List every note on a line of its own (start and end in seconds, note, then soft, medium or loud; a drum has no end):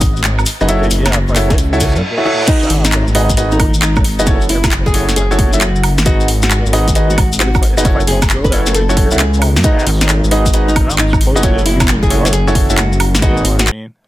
0.00 0.13 G#1 medium
0.00 kick loud
0.00 open hi-hat loud
0.00 maracas medium
0.16 0.45 G#1 medium
0.16 maracas soft
0.24 clap loud
0.24 closed hi-hat medium
0.24 maracas soft
0.39 high woodblock medium
0.39 maracas soft
0.46 open hi-hat loud
0.46 maracas medium
0.61 0.89 F#1 loud
0.61 0.67 D#4 medium
0.61 0.67 F#4 medium
0.61 0.67 G#4 medium
0.61 0.67 B4 medium
0.61 0.67 D#5 loud
0.61 maracas soft
0.68 0.83 E4 loud
0.68 0.83 F#4 medium
0.68 0.83 A4 medium
0.68 0.83 C#5 medium
0.68 0.83 E5 loud
0.68 closed hi-hat medium
0.68 maracas soft
0.83 maracas soft
0.91 1.25 F#1 loud
0.91 open hi-hat loud
0.91 maracas medium
1.05 snare medium
1.05 closed hi-hat medium
1.05 high woodblock medium
1.05 maracas soft
1.12 clap loud
1.12 closed hi-hat medium
1.12 maracas soft
1.28 1.56 F#1 medium
1.28 maracas soft
1.36 1.55 E4 medium
1.36 1.55 F#4 medium
1.36 1.55 A4 medium
1.36 1.55 C#5 medium
1.36 1.55 E5 medium
1.36 clap medium
1.36 open hi-hat loud
1.36 maracas medium
1.50 kick loud
1.50 snare soft
1.50 closed hi-hat soft
1.50 maracas soft
1.58 1.97 C#2 medium
1.58 closed hi-hat medium
1.58 reverse cymbal medium
1.58 maracas soft
1.73 1.92 E4 loud
1.73 1.92 F#4 medium
1.73 1.92 A4 medium
1.73 1.92 C#5 medium
1.73 1.92 E5 loud
1.73 maracas soft
1.80 kick medium
1.80 open hi-hat loud
1.80 maracas medium
1.95 2.02 F#2 medium
1.95 maracas soft
2.18 2.23 E4 medium
2.18 2.23 F#4 medium
2.18 2.23 A4 medium
2.18 2.23 C#5 medium
2.18 2.23 E5 medium
2.25 2.46 E4 medium
2.25 2.46 F#4 medium
2.25 2.46 A4 medium
2.25 2.46 C#5 medium
2.25 2.46 E5 loud
2.47 2.67 D#4 medium
2.47 2.69 D#4 loud
2.47 2.67 F#4 medium
2.47 2.67 G#4 medium
2.47 2.67 B4 medium
2.47 2.67 D#5 loud
2.47 kick loud
2.47 closed hi-hat medium
2.47 crash loud
2.47 maracas medium
2.63 maracas soft
2.70 3.04 G#1 loud
2.70 open hi-hat loud
2.85 3.05 D#4 medium
2.85 snare medium
2.85 closed hi-hat medium
2.85 maracas medium
2.92 clap loud
2.92 closed hi-hat medium
2.92 maracas medium
3.07 3.36 G#1 loud
3.07 maracas soft
3.15 3.29 D#4 loud
3.15 3.29 F#4 medium
3.15 3.29 G#4 medium
3.15 3.29 B4 medium
3.15 3.29 D#5 loud
3.15 open hi-hat loud
3.29 kick medium
3.29 closed hi-hat soft
3.29 maracas medium
3.37 3.71 G#1 medium
3.37 3.56 D#4 medium
3.37 3.56 F#4 medium
3.37 3.56 G#4 medium
3.37 3.56 B4 medium
3.37 3.56 D#5 medium
3.37 closed hi-hat medium
3.37 maracas medium
3.51 3.72 D#4 loud
3.51 maracas soft
3.60 kick loud
3.60 open hi-hat loud
3.60 high woodblock medium
3.74 4.21 G#1 medium
3.74 maracas medium
3.82 4.03 D#4 medium
3.82 clap loud
3.82 closed hi-hat medium
3.82 maracas medium
3.96 kick loud
3.96 high woodblock medium
3.96 maracas soft
4.04 open hi-hat loud
4.19 4.48 F#1 medium
4.19 4.25 D#4 medium
4.19 4.25 F#4 medium
4.19 4.25 G#4 medium
4.19 4.25 B4 medium
4.19 4.25 D#5 loud
4.19 maracas medium
4.26 4.41 C#4 loud
4.26 4.41 E4 medium
4.26 4.41 F#4 medium
4.26 4.41 A4 medium
4.26 4.41 C#5 loud
4.26 kick loud
4.26 closed hi-hat medium
4.26 maracas medium
4.41 maracas soft
4.49 4.83 F#1 loud
4.49 4.71 E4 medium
4.49 open hi-hat loud
4.64 kick loud
4.64 snare medium
4.64 closed hi-hat medium
4.64 high woodblock medium
4.64 maracas medium
4.71 clap loud
4.71 closed hi-hat medium
4.71 maracas medium
4.86 5.15 F#1 loud
4.86 5.06 G#4 medium
4.86 kick medium
4.86 maracas soft
4.94 5.13 C#4 medium
4.94 5.13 E4 medium
4.94 5.13 F#4 medium
4.94 5.13 A4 medium
4.94 5.13 C#5 medium
4.94 open hi-hat loud
5.09 snare soft
5.09 closed hi-hat soft
5.09 maracas medium
5.16 5.50 F#1 medium
5.16 5.46 G#4 medium
5.16 closed hi-hat medium
5.16 maracas medium
5.31 5.50 C#4 loud
5.31 5.50 E4 medium
5.31 5.50 F#4 medium
5.31 5.50 A4 medium
5.31 5.50 C#5 loud
5.31 maracas soft
5.39 kick loud
5.39 open hi-hat loud
5.53 6.00 F#1 medium
5.53 5.61 C#4 medium
5.53 5.61 E4 medium
5.53 5.61 F#4 medium
5.53 5.61 A4 medium
5.53 5.61 E5 loud
5.53 maracas medium
5.61 5.90 F#4 medium
5.61 clap loud
5.61 closed hi-hat medium
5.61 maracas medium
5.76 maracas soft
5.83 open hi-hat loud
5.83 high woodblock medium
5.98 6.27 G#1 medium
5.98 snare medium
5.98 maracas medium
6.06 6.25 D#4 medium
6.06 6.27 F#4 loud
6.06 6.25 F#4 medium
6.06 6.25 G#4 medium
6.06 6.25 B4 medium
6.06 6.25 D#5 loud
6.06 kick loud
6.06 closed hi-hat medium
6.06 maracas medium
6.20 maracas soft
6.28 6.62 G#1 loud
6.28 open hi-hat loud
6.42 6.63 F#4 medium
6.42 snare medium
6.42 closed hi-hat medium
6.42 maracas medium
6.51 clap loud
6.51 closed hi-hat medium
6.51 maracas medium
6.65 6.94 G#1 medium
6.65 maracas soft
6.73 6.88 D#4 loud
6.73 6.88 F#4 medium
6.73 6.88 G#4 medium
6.73 6.88 B4 medium
6.73 6.88 D#5 loud
6.73 open hi-hat loud
6.88 kick medium
6.88 closed hi-hat soft
6.88 maracas medium
6.95 7.29 G#1 medium
6.95 7.15 D#4 medium
6.95 7.15 F#4 medium
6.95 7.15 G#4 medium
6.95 7.15 B4 medium
6.95 7.15 D#5 medium
6.95 closed hi-hat medium
6.95 maracas medium
7.10 7.30 F#4 loud
7.10 maracas soft
7.18 kick loud
7.18 open hi-hat loud
7.18 high woodblock medium
7.32 7.79 G#1 medium
7.32 maracas medium
7.40 7.62 F#4 medium
7.40 clap loud
7.40 closed hi-hat medium
7.40 maracas medium
7.55 kick loud
7.55 high woodblock medium
7.55 maracas soft
7.63 open hi-hat loud
7.77 8.06 F#1 medium
7.77 7.83 D#4 medium
7.77 7.83 F#4 medium
7.77 7.83 G#4 medium
7.77 7.83 B4 medium
7.77 7.83 D#5 loud
7.77 maracas medium
7.85 7.99 C#4 loud
7.85 8.00 E4 medium
7.85 7.99 F#4 medium
7.85 7.99 A4 medium
7.85 7.99 C#5 loud
7.85 kick loud
7.85 closed hi-hat medium
8.00 maracas soft
8.07 8.41 F#1 loud
8.07 8.29 G#4 medium
8.07 open hi-hat loud
8.22 kick loud
8.22 snare medium
8.22 closed hi-hat medium
8.22 high woodblock medium
8.22 maracas medium
8.30 clap loud
8.30 closed hi-hat medium
8.30 maracas medium
8.44 8.73 F#1 medium
8.44 8.65 B4 loud
8.44 kick medium
8.44 maracas soft
8.52 8.71 C#4 medium
8.52 8.71 E4 medium
8.52 8.71 F#4 medium
8.52 8.71 A4 medium
8.52 8.71 C#5 medium
8.52 open hi-hat loud
8.66 snare soft
8.66 closed hi-hat soft
8.66 maracas medium
8.74 9.13 F#1 medium
8.74 9.04 A4 medium
8.74 closed hi-hat medium
8.74 maracas medium
8.89 9.08 C#4 loud
8.89 9.08 E4 medium
8.89 9.08 F#4 medium
8.89 9.08 A4 medium
8.89 9.08 C#5 loud
8.89 maracas soft
8.97 kick loud
8.97 open hi-hat loud
9.11 9.58 C#2 medium
9.11 9.19 C#4 medium
9.11 9.19 E4 medium
9.11 9.19 F#4 medium
9.11 9.19 A4 medium
9.11 9.19 E5 loud
9.11 maracas medium
9.18 9.49 G#4 loud
9.18 clap loud
9.18 closed hi-hat medium
9.18 maracas medium
9.34 maracas soft
9.42 open hi-hat loud
9.42 high woodblock medium
9.56 9.63 F#2 loud
9.56 snare medium
9.56 maracas medium
9.63 9.83 D#4 medium
9.63 9.85 D#4 medium
9.63 9.83 F#4 medium
9.63 9.83 G#4 medium
9.63 9.83 B4 medium
9.63 9.83 D#5 loud
9.63 kick loud
9.63 closed hi-hat medium
9.63 maracas medium
9.79 maracas soft
9.86 10.20 G#1 loud
9.86 open hi-hat loud
10.01 10.22 D#4 medium
10.01 snare medium
10.01 closed hi-hat medium
10.01 maracas medium
10.09 clap loud
10.09 closed hi-hat medium
10.09 maracas medium
10.24 10.52 G#1 medium
10.24 maracas soft
10.31 10.46 D#4 loud
10.31 10.46 F#4 medium
10.31 10.46 G#4 medium
10.31 10.46 B4 medium
10.31 10.46 D#5 loud
10.31 open hi-hat loud
10.46 kick medium
10.46 closed hi-hat soft
10.46 maracas medium
10.53 10.88 G#1 loud
10.53 10.73 D#4 medium
10.53 10.73 F#4 medium
10.53 10.73 G#4 medium
10.53 10.73 B4 medium
10.53 10.73 D#5 medium
10.53 closed hi-hat medium
10.53 maracas medium
10.68 10.89 D#4 medium
10.68 maracas soft
10.76 kick loud
10.76 open hi-hat loud
10.76 high woodblock medium
10.90 11.37 G#1 medium
10.90 maracas medium
10.98 11.20 D#4 medium
10.98 clap loud
10.98 closed hi-hat medium
10.98 maracas medium
11.13 kick loud
11.13 high woodblock medium
11.13 maracas soft
11.21 open hi-hat loud
11.36 11.64 F#1 medium
11.36 11.41 D#4 medium
11.36 11.41 F#4 medium
11.36 11.41 G#4 medium
11.36 11.41 B4 medium
11.36 11.41 D#5 loud
11.36 maracas medium
11.43 11.58 C#4 loud
11.43 11.58 E4 medium
11.43 11.58 F#4 loud
11.43 11.58 A4 medium
11.43 11.58 C#5 loud
11.43 kick loud
11.43 closed hi-hat medium
11.43 maracas medium
11.58 maracas soft
11.66 12.00 F#1 loud
11.66 11.87 E4 medium
11.66 open hi-hat loud
11.80 kick loud
11.80 snare medium
11.80 closed hi-hat medium
11.80 high woodblock medium
11.80 maracas medium
11.88 clap loud
11.88 closed hi-hat medium
11.88 maracas medium
12.03 12.31 F#1 medium
12.03 12.23 G#4 loud
12.03 kick medium
12.03 maracas soft
12.10 12.30 C#4 medium
12.10 12.30 E4 medium
12.10 12.30 F#4 medium
12.10 12.30 A4 medium
12.10 12.30 C#5 medium
12.10 open hi-hat loud
12.25 snare soft
12.25 closed hi-hat soft
12.25 maracas medium
12.33 12.67 F#1 loud
12.33 12.62 G#4 medium
12.33 closed hi-hat medium
12.33 maracas medium
12.47 12.66 C#4 loud
12.47 12.66 E4 medium
12.47 12.66 F#4 medium
12.47 12.66 A4 medium
12.47 12.66 C#5 loud
12.47 maracas soft
12.55 kick loud
12.55 open hi-hat loud
12.70 13.16 F#1 medium
12.70 12.77 C#4 medium
12.70 12.77 E4 medium
12.70 12.77 F#4 medium
12.70 12.77 A4 medium
12.70 12.77 E5 loud
12.70 maracas medium
12.77 13.07 F#4 medium
12.77 clap loud
12.77 closed hi-hat medium
12.77 maracas medium
12.93 maracas soft
13.00 open hi-hat loud
13.00 high woodblock medium
13.15 13.43 G#1 medium
13.15 snare medium
13.15 maracas medium
13.22 13.41 D#4 medium
13.22 13.41 F#4 medium
13.22 13.44 F#4 loud
13.22 13.41 G#4 medium
13.22 13.41 B4 medium
13.22 13.41 D#5 loud
13.22 kick loud
13.22 closed hi-hat medium
13.22 maracas medium
13.37 maracas soft
13.45 13.71 G#1 loud
13.45 open hi-hat loud
13.59 13.71 F#4 loud
13.59 snare medium
13.59 closed hi-hat medium
13.59 maracas medium
13.67 clap loud
13.67 closed hi-hat medium
13.67 maracas medium